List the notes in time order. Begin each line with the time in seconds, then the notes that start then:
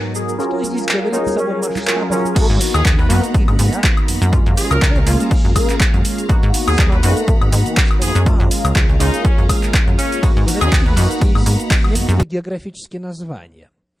Already playing: G#2 F#3 B3 D#4 F#4 A#4 G#5
0.15 G#4, shaker
0.29 shaker
0.39 F#3 C#4 F4 G#4 A#4 F5 G#5, shaker
0.53 tambourine
0.64 tambourine, high conga, shaker
0.78 tambourine, shaker
0.89 clap, shaker
1.02 tambourine
1.12 F#3 C#4 D#4 F4 G#4 A#4, shaker
1.26 tambourine, high conga, low conga, shaker
1.38 C#4, shaker
1.52 tambourine
1.62 tambourine, shaker
1.76 clap, tambourine, low conga, shaker
1.86 F#3 C#4 F4 G#4 A#4, clap, tambourine, shaker
1.99 tambourine
2.11 F#3 C#4 F4 G#4 A#4, shaker
2.26 shaker
2.35 G#2 A#3 B3 D#4 F#4 F#5 A#5 B5, kick, closed hi-hat, crash, shaker
2.50 G#2, closed hi-hat
2.61 open hi-hat, shaker
2.74 D#2 G#4, closed hi-hat, high woodblock, shaker
2.85 kick, clap, closed hi-hat, shaker
2.99 D#2 B4, closed hi-hat
3.09 F#2 A#3 B3 D#4 F#4 B4, open hi-hat, shaker
3.23 closed hi-hat, shaker
3.34 G#2, kick, closed hi-hat, shaker
3.48 G#2, closed hi-hat, high woodblock
3.59 G#2, open hi-hat, shaker
3.73 closed hi-hat, shaker
3.84 kick, clap, closed hi-hat, shaker
3.97 closed hi-hat, high woodblock
4.08 F#2, open hi-hat, shaker
4.22 F#2, closed hi-hat, shaker
4.32 G#3 A#3 C#4 F4 G#4 F5 A#5, kick, closed hi-hat, shaker
4.46 F#2, closed hi-hat
4.57 G#4, open hi-hat, shaker
4.71 C#2 A#4, closed hi-hat, high woodblock, shaker
4.82 kick, clap, closed hi-hat, shaker
4.95 C#2, closed hi-hat
5.06 C#2 G#3 A#3 C#4 F4, open hi-hat, shaker
5.20 closed hi-hat, shaker
5.31 kick, closed hi-hat, shaker
5.45 F#2, closed hi-hat
5.56 kick, open hi-hat, high woodblock, shaker
5.69 clap, closed hi-hat, shaker
5.80 kick, clap, closed hi-hat, shaker
5.94 F#2, closed hi-hat
6.05 open hi-hat, shaker
6.18 closed hi-hat, shaker
6.29 G#2 A#3 B3 D#4 F#4 F#5 A#5 B5, kick, closed hi-hat, shaker
6.43 G#2, closed hi-hat
6.54 open hi-hat, shaker
6.68 D#2 G#4, closed hi-hat, high woodblock, shaker
6.79 kick, clap, closed hi-hat, shaker
6.92 D#2 B4, closed hi-hat
7.03 F#2 A#3 B3 D#4 F#4 B4, open hi-hat, shaker
7.17 closed hi-hat, shaker
7.28 G#2, kick, closed hi-hat, shaker
7.41 G#2, closed hi-hat, high woodblock
7.52 G#2, open hi-hat, shaker
7.66 closed hi-hat, shaker
7.77 kick, clap, closed hi-hat, shaker
7.91 closed hi-hat, high woodblock
8.02 F#2 G#4, open hi-hat, shaker
8.15 F#2, closed hi-hat, shaker
8.26 G#3 A#3 C#4 F4 G#4 F5 A#5, kick, closed hi-hat, shaker
8.40 F#2, closed hi-hat
8.51 open hi-hat, shaker
8.64 C#2, closed hi-hat, high woodblock, shaker
8.75 kick, clap, closed hi-hat, shaker
8.89 C#2, closed hi-hat
8.99 C#2 G#3 A#3 C#4 D#4 F4, open hi-hat, shaker
9.14 closed hi-hat, shaker
9.24 C#4, kick, closed hi-hat, shaker
9.38 F#2, closed hi-hat
9.49 kick, open hi-hat, high woodblock, shaker
9.63 clap, closed hi-hat, shaker
9.74 kick, clap, closed hi-hat, shaker
9.87 F#2, closed hi-hat
9.98 C#4, open hi-hat, shaker
10.12 closed hi-hat, shaker
10.22 G#2 A#3 B3 D#4 F#4 F#5 A#5 B5, kick, closed hi-hat, ride, shaker
10.37 G#2, closed hi-hat
10.48 open hi-hat, shaker
10.61 D#2 G#4, closed hi-hat, high woodblock, shaker
10.72 kick, clap, closed hi-hat, ride, shaker
10.86 D#2 B4, closed hi-hat
10.96 F#2 A#3 B3 D#4 F#4 B4, open hi-hat, shaker
11.11 closed hi-hat, shaker
11.21 G#2, kick, closed hi-hat, ride, shaker
11.35 G#2, closed hi-hat, high woodblock
11.46 G#2, open hi-hat, shaker
11.60 closed hi-hat, shaker
11.71 kick, clap, closed hi-hat, ride, shaker
11.84 closed hi-hat, high woodblock
11.95 F#2, open hi-hat, shaker
12.09 F#2, closed hi-hat, shaker
12.19 G#3 A#3 G#4 F5 A#5, kick